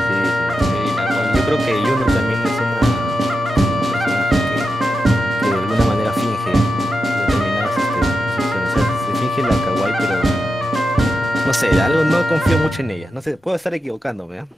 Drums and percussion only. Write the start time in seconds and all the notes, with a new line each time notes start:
0.11 snare
0.24 snare
0.49 snare
0.61 concert bass drum, snare
0.85 snare
1.10 snare
1.22 snare
1.34 concert bass drum, snare
1.59 snare
1.71 snare
1.84 snare
1.96 snare
2.08 concert bass drum, snare
2.33 snare
2.45 snare
2.82 concert bass drum, snare
3.07 snare
3.19 snare
3.44 snare
3.57 concert bass drum, snare
3.82 snare
4.07 snare
4.19 snare
4.32 concert bass drum, snare
4.56 snare
4.69 snare
4.81 snare
4.93 snare
5.05 concert bass drum, snare
5.30 snare
5.42 snare
5.67 snare
5.79 concert bass drum, snare
6.04 snare
6.17 snare
6.54 concert bass drum, snare
6.78 snare
7.03 snare
7.16 snare
7.28 concert bass drum, snare
7.65 snare
7.77 snare
7.90 snare
8.02 concert bass drum, snare
8.27 snare
8.39 snare
8.64 snare
8.76 concert bass drum, snare
9.02 snare
9.14 snare
9.38 snare
9.50 concert bass drum, snare
9.75 snare
9.99 snare
10.12 snare
10.24 concert bass drum, snare
10.61 snare
10.73 snare
10.85 snare
10.98 concert bass drum, snare
11.23 snare
11.35 snare
11.60 snare
11.72 concert bass drum, snare
11.97 snare
12.09 snare
12.34 snare
12.46 snare, mid tom